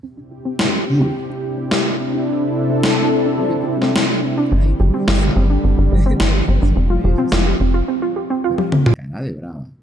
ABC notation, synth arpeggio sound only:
X:1
M:4/4
L:1/16
Q:1/4=107
K:C
V:1 name="Synth arpeggio sound"
C D E C D E C D C D E C D E C D | C D E C D E C D C D E C D E C D | C D G C z G C D C D G C D G C D | C F G C F G C F C F G C F G C F |]